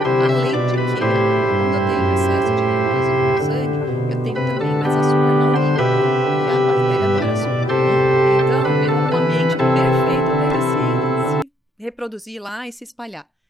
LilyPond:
<<
  \new Staff \with { instrumentName = "Pipe organ" } { \time 4/4 \key g \major \tempo 4 = 63 <e' g' c''>16 e''16 d''16 b'16 <e' g' c''>2~ <e' g' c''>8 r8 | r8 b'16 a'16 <b d' g'>8. c''16 <g' b' e''>4. d''8 | <g' a' c''>8. a'16 b'16 a'16 b'8 <c' e' a'>4 <c' e' a'>4 | }
  \new Staff \with { instrumentName = "Pipe organ" } { \clef bass \time 4/4 \key g \major c8 b,8 a,8 g,8 fis,8 a,8 c8 d8 | b,8 c16 d4~ d16 b,16 c16 d16 c16 b,16 g,16 a,16 b,16 | c4 d8 e8 c8 e16 d16 c16 b,16 c16 d16 | }
>>